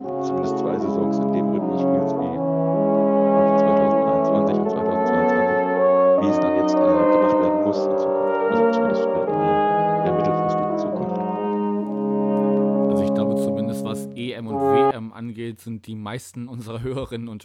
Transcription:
0.03 0.72 C#3 medium
0.03 0.44 C#4 medium
0.03 0.83 F#4 loud
0.41 0.84 A3 medium
0.41 1.18 E4 medium
0.81 1.50 C#3 medium
0.81 1.60 G#3 medium
0.81 1.59 E4 medium
1.20 1.96 E4 medium
1.58 2.27 C#3 medium
1.58 2.10 F#3 medium
1.58 1.81 D#4 medium
1.80 2.00 C#4 medium
1.97 2.19 A3 medium
1.97 2.35 E4 medium
2.18 2.36 B3 medium
2.35 3.04 E3 medium
2.35 2.76 E3 medium
2.35 4.50 C#4 loud
2.35 2.74 E4 medium
2.75 3.93 G#3 medium
2.75 3.51 E4 medium
3.15 3.82 E3 medium
3.52 4.27 E4 medium
3.91 4.57 E3 medium
3.91 4.30 A3 medium
4.29 4.66 G#3 medium
4.29 4.66 E4 medium
4.48 4.65 F#4 loud
4.66 6.96 F#2 medium
4.66 5.06 A3 medium
4.66 5.80 A4 loud
4.66 6.19 C#5 medium
5.04 5.43 B3 medium
5.42 6.19 C#4 medium
5.79 6.17 C#5 loud
6.18 7.76 D#4 loud
6.18 6.74 D#5 loud
6.18 6.94 D#5 medium
6.76 6.95 C#5 loud
6.94 9.28 G2 medium
6.94 7.46 C5 loud
6.94 7.76 D#5 medium
7.73 8.52 G3 medium
7.73 9.24 A#4 loud
7.73 8.35 C#5 medium
8.50 8.90 A#3 medium
8.50 9.27 C#5 medium
8.88 9.27 G3 medium
9.27 10.06 G#2 medium
9.27 9.68 D#3 medium
9.27 10.08 G#4 loud
9.27 10.95 D#5 medium
9.67 10.62 E3 medium
10.06 10.90 G#2 medium
10.06 10.71 F#4 loud
10.70 10.91 E4 medium
10.90 11.50 G#2 medium
10.90 11.38 F#3 medium
10.90 11.82 D#4 loud
10.90 11.52 C5 medium
11.36 11.83 G#3 medium
11.83 14.13 C#3 medium
11.83 14.04 G#3 medium
11.83 12.77 D#4 loud
11.83 14.15 C#5 medium
12.75 13.64 C#4 medium
14.51 14.91 C#3 loud
14.51 14.91 G#4 loud

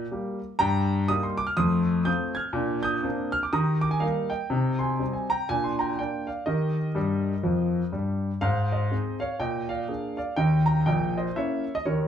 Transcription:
0.11 0.38 G3 soft
0.11 0.39 A#3 soft
0.11 0.39 G4 soft
0.59 1.01 G2 medium
0.59 1.06 G5 medium
0.59 1.09 A#5 loud
1.08 1.36 G3 medium
1.08 1.36 A#3 soft
1.08 1.36 D#4 soft
1.08 1.24 D#6 loud
1.23 1.39 C6 medium
1.38 1.48 D6 medium
1.47 1.57 F6 medium
1.57 1.99 F2 medium
1.57 1.86 A3 medium
1.57 2.03 C6 medium
1.57 2.05 D#6 loud
2.05 2.33 A3 soft
2.05 2.33 C4 soft
2.05 2.33 F4 soft
2.05 2.35 D#6 medium
2.05 2.36 G6 medium
2.35 2.82 F6 medium
2.35 2.85 G#6 medium
2.53 2.96 A#2 medium
2.53 2.82 D4 medium
2.83 3.31 D#6 medium
2.83 3.33 G6 medium
3.03 3.30 A#3 soft
3.03 3.30 C4 soft
3.03 3.31 D4 medium
3.32 3.43 F6 medium
3.43 3.53 D6 medium
3.53 3.95 D#3 medium
3.53 3.82 G4 soft
3.53 3.81 A#5 medium
3.53 3.83 D#6 medium
3.81 3.92 D6 medium
3.91 4.02 G#5 medium
4.00 4.28 G3 soft
4.00 4.29 A#3 soft
4.00 4.29 D#4 soft
4.00 4.30 A#4 medium
4.00 4.31 F5 medium
4.30 4.77 D#5 soft
4.30 4.80 G5 medium
4.50 4.92 C3 medium
4.50 4.79 D#4 soft
4.79 5.12 G#5 medium
4.79 5.14 C6 medium
4.99 5.27 G3 soft
4.99 5.26 C4 soft
4.99 5.27 D#4 soft
5.13 5.29 G#5 medium
5.30 5.48 G5 medium
5.30 5.49 A#5 medium
5.49 5.91 A#2 medium
5.49 5.78 D4 soft
5.49 5.64 G#5 medium
5.64 5.79 C6 medium
5.79 5.97 G5 medium
5.79 5.98 A#5 medium
5.99 6.26 A#3 soft
5.99 6.26 D4 soft
5.99 6.26 F4 soft
5.99 6.27 D5 medium
5.99 6.28 G5 medium
6.27 6.46 D5 soft
6.27 6.47 F5 medium
6.46 6.88 D#3 medium
6.46 6.75 G4 soft
6.46 7.90 A#4 medium
6.46 7.93 D#5 medium
6.95 7.32 G2 medium
6.95 7.32 G3 medium
7.43 7.81 F2 medium
7.43 7.81 F3 medium
7.92 8.30 G2 soft
7.92 8.30 G3 soft
8.41 8.84 G#2 medium
8.41 8.70 C5 medium
8.41 8.72 F5 medium
8.72 9.19 C5 soft
8.72 9.21 D#5 medium
8.91 9.18 C4 soft
8.91 9.18 D#4 soft
8.91 9.18 G#4 soft
9.20 9.39 C#5 medium
9.20 9.40 F5 medium
9.40 9.82 A#2 medium
9.40 9.69 D#5 medium
9.40 9.70 G5 medium
9.69 10.16 D5 medium
9.69 10.16 F5 medium
9.88 10.15 A#3 soft
9.88 10.16 D4 soft
9.88 10.16 G#4 soft
10.17 10.36 D5 medium
10.17 10.37 F5 medium
10.36 10.77 D#2 medium
10.36 10.77 D#3 medium
10.36 10.66 D#5 medium
10.36 10.66 G5 medium
10.66 10.84 G5 medium
10.66 10.86 A#5 medium
10.86 11.26 A#1 medium
10.86 11.26 A#2 medium
10.86 11.15 D#5 medium
10.86 11.16 G5 medium
11.18 11.35 C5 soft
11.18 11.36 D#5 medium
11.36 11.64 A#3 soft
11.36 11.63 C#4 soft
11.36 11.63 E4 soft
11.36 11.74 C#5 medium
11.36 11.76 E5 medium
11.75 11.85 D#5 medium
11.86 12.07 D#2 medium
11.86 12.07 D#3 medium
11.86 12.07 A#4 soft
11.86 12.07 C#5 medium

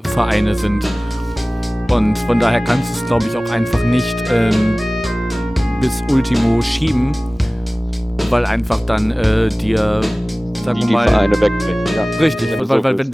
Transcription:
0.04 1.33 A#1 medium
0.04 0.29 F4 medium
0.04 0.30 C#5 medium
0.04 kick loud
0.04 closed hi-hat medium
0.31 0.56 F4 medium
0.31 0.59 C#5 medium
0.31 snare soft
0.31 closed hi-hat medium
0.57 0.84 D#4 medium
0.57 0.85 C5 medium
0.57 closed hi-hat medium
0.83 1.36 C#4 medium
0.83 1.38 A#4 medium
0.83 snare loud
0.83 closed hi-hat medium
1.10 closed hi-hat medium
1.36 1.85 A#1 loud
1.36 1.89 A#3 medium
1.36 1.88 G4 medium
1.36 closed hi-hat medium
1.63 closed hi-hat medium
1.88 3.69 A#1 medium
1.88 2.90 C#4 medium
1.88 2.96 G#4 medium
1.88 kick loud
1.88 closed hi-hat medium
2.15 closed hi-hat medium
2.42 closed hi-hat medium
2.68 snare loud
2.68 closed hi-hat medium
2.94 3.20 C#4 medium
2.94 3.22 A#4 medium
2.94 closed hi-hat medium
3.20 3.73 F4 medium
3.20 3.75 C#5 medium
3.20 closed hi-hat medium
3.47 closed hi-hat medium
3.72 5.00 A#1 medium
3.72 4.23 G#4 medium
3.72 4.29 D#5 loud
3.72 kick loud
3.72 closed hi-hat medium
3.99 closed hi-hat medium
4.24 4.51 G#4 medium
4.24 4.52 F5 medium
4.24 snare soft
4.24 closed hi-hat medium
4.51 4.76 F4 medium
4.51 4.80 C#5 medium
4.51 snare loud
4.51 closed hi-hat medium
4.78 5.04 G4 medium
4.78 5.07 D#5 loud
4.78 closed hi-hat medium
5.04 5.52 A#1 medium
5.04 5.30 F4 medium
5.04 5.33 C5 medium
5.04 closed hi-hat medium
5.30 5.47 C#4 medium
5.30 5.51 A#4 medium
5.30 snare soft
5.30 closed hi-hat medium
5.49 5.56 C#4 medium
5.49 5.60 A#4 medium
5.56 7.36 A#1 medium
5.56 5.83 C#4 medium
5.56 5.84 G#4 medium
5.56 kick loud
5.56 closed hi-hat medium
5.83 6.08 C4 medium
5.83 6.13 G#4 medium
5.83 closed hi-hat medium
6.09 6.33 C#4 medium
6.09 6.39 A#4 medium
6.09 closed hi-hat medium
6.34 6.87 C#4 medium
6.34 6.74 G#4 medium
6.34 snare loud
6.34 closed hi-hat medium
6.61 closed hi-hat medium
6.87 7.25 C#4 medium
6.87 7.26 G#4 medium
6.87 kick loud
6.87 closed hi-hat medium
7.14 closed hi-hat medium
7.40 8.67 A#1 medium
7.40 kick loud
7.40 closed hi-hat medium
7.66 closed hi-hat medium
7.93 closed hi-hat medium
8.19 snare loud
8.19 closed hi-hat medium
8.45 closed hi-hat medium
8.71 9.20 A#1 loud
8.71 closed hi-hat medium
8.98 closed hi-hat medium
9.24 11.04 A#1 medium
9.24 kick loud
9.24 closed hi-hat medium
9.50 closed hi-hat medium
9.76 closed hi-hat medium
10.02 snare medium
10.02 closed hi-hat medium
10.29 closed hi-hat medium
10.55 11.04 G#3 medium
10.55 11.10 F4 medium
10.55 closed hi-hat medium
10.81 closed hi-hat medium
11.07 12.35 A#1 medium
11.07 11.60 D#4 medium
11.07 11.62 C5 loud
11.07 kick loud
11.07 closed hi-hat medium
11.34 closed hi-hat medium
11.59 11.86 F4 medium
11.59 11.88 C#5 medium
11.59 closed hi-hat medium
11.86 12.36 G#4 medium
11.86 12.39 D#5 loud
11.86 snare loud
11.86 closed hi-hat medium
12.12 closed hi-hat medium
12.38 12.60 A#1 loud
12.38 12.60 G#4 medium
12.38 12.60 D#5 medium
12.38 closed hi-hat medium

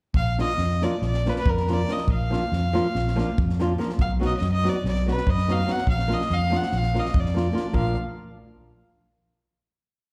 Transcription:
0.14 0.41 A#1 medium
0.14 0.37 F5 medium
0.14 kick medium
0.38 0.50 F3 soft
0.38 0.50 A#3 soft
0.38 0.50 D4 soft
0.38 0.51 F4 medium
0.38 0.85 D#5 loud
0.38 snare soft
0.58 0.84 F2 medium
0.58 snare soft
0.82 0.94 F3 medium
0.82 0.94 A#3 medium
0.82 0.94 D4 medium
0.82 0.95 F4 medium
0.82 1.03 D5 medium
0.82 snare soft
1.02 1.28 A#1 medium
1.02 snare soft
1.07 1.30 D5 medium
1.14 snare soft
1.26 1.38 F3 medium
1.26 1.38 A#3 soft
1.26 1.38 D4 medium
1.26 1.38 F4 medium
1.26 1.31 B4 medium
1.26 1.40 D5 medium
1.26 snare soft
1.36 1.51 B4 medium
1.36 snare soft
1.46 1.83 F2 medium
1.46 1.74 A#4 medium
1.46 kick loud
1.57 snare soft
1.67 1.80 F3 medium
1.67 1.80 A#3 medium
1.67 1.80 D4 medium
1.67 1.80 F4 medium
1.67 snare soft
1.72 1.94 D5 medium
1.88 2.00 F3 medium
1.88 2.00 A#3 soft
1.88 2.00 D4 medium
1.88 2.00 F4 medium
1.88 2.10 D#5 medium
1.88 snare soft
1.97 snare soft
2.07 2.34 A#1 medium
2.07 kick medium
2.12 3.36 F5 medium
2.30 2.42 F3 medium
2.30 2.43 A#3 soft
2.30 2.43 D4 soft
2.30 2.43 F4 medium
2.30 snare soft
2.52 2.78 F2 medium
2.52 snare soft
2.73 2.85 F3 medium
2.73 2.86 A#3 medium
2.73 2.86 D4 medium
2.73 2.86 F4 medium
2.73 snare soft
2.95 3.21 A#1 medium
2.95 snare soft
3.07 snare soft
3.16 3.28 F3 medium
3.16 3.28 A#3 medium
3.16 3.29 D4 medium
3.16 3.29 F4 medium
3.16 snare soft
3.38 3.75 F2 medium
3.38 kick medium
3.49 snare soft
3.59 3.71 F3 medium
3.59 3.71 A#3 medium
3.59 3.71 D4 medium
3.59 3.72 F4 medium
3.59 snare soft
3.78 3.90 F3 medium
3.78 3.90 A#3 medium
3.78 3.91 D4 medium
3.78 3.91 F4 medium
3.78 snare soft
3.89 snare soft
3.98 4.24 B1 medium
3.98 4.11 F5 medium
3.98 kick medium
4.20 4.32 F#3 medium
4.20 4.32 B3 medium
4.20 4.33 D#4 medium
4.20 4.33 F#4 medium
4.20 snare soft
4.26 4.36 D#5 medium
4.37 4.50 D#5 medium
4.41 4.67 F#2 medium
4.41 snare soft
4.52 4.71 D#5 medium
4.63 4.75 F#3 medium
4.63 4.75 B3 medium
4.63 4.76 D#4 medium
4.63 4.76 F#4 medium
4.63 snare soft
4.69 4.87 D5 medium
4.84 5.10 B1 medium
4.84 snare soft
4.88 5.08 D5 medium
4.95 snare soft
5.06 5.18 F#3 soft
5.06 5.18 B3 medium
5.06 5.19 D#4 soft
5.06 5.19 F#4 medium
5.06 snare soft
5.11 5.31 B4 medium
5.17 snare soft
5.27 5.63 F#2 medium
5.27 5.53 D#5 medium
5.27 kick medium
5.38 snare soft
5.48 5.59 F#3 medium
5.48 5.59 B3 medium
5.48 5.60 D#4 medium
5.48 5.61 F#4 medium
5.48 snare soft
5.52 5.73 F5 medium
5.66 5.78 F#3 medium
5.66 5.79 B3 soft
5.66 5.79 D#4 medium
5.66 5.79 F#4 medium
5.66 snare soft
5.72 5.89 F#5 loud
5.78 snare soft
5.87 6.13 A#1 medium
5.87 6.15 F5 medium
5.87 kick medium
5.99 snare soft
6.08 6.20 F3 medium
6.08 6.20 A#3 medium
6.08 6.21 D4 medium
6.08 6.21 F4 medium
6.08 snare soft
6.14 6.35 D#5 medium
6.21 snare soft
6.30 6.55 F2 medium
6.30 6.58 F5 loud
6.30 snare soft
6.50 6.62 F3 medium
6.50 6.63 A#3 medium
6.50 6.63 D4 medium
6.50 6.63 F4 medium
6.50 snare soft
6.57 6.79 F#5 medium
6.62 snare soft
6.72 6.98 A#1 medium
6.72 snare soft
6.77 7.01 F5 medium
6.83 snare soft
6.94 7.06 F3 medium
6.94 7.06 A#3 soft
6.94 7.06 D4 medium
6.94 7.06 F4 medium
6.94 snare soft
6.99 7.22 D#5 medium
7.05 snare soft
7.14 7.51 F2 medium
7.14 kick medium
7.20 7.75 D5 medium
7.26 snare soft
7.34 7.46 F3 medium
7.34 7.46 A#3 medium
7.34 7.47 D4 medium
7.34 7.47 F4 medium
7.34 snare soft
7.52 7.65 F3 medium
7.52 7.65 A#3 medium
7.52 7.65 D4 medium
7.52 7.66 F4 medium
7.57 snare soft
7.73 7.95 A#1 medium
7.73 7.95 F3 medium
7.73 7.95 A#3 medium
7.73 7.95 D4 medium
7.73 7.95 F4 medium
7.73 7.96 F5 medium
7.73 kick medium

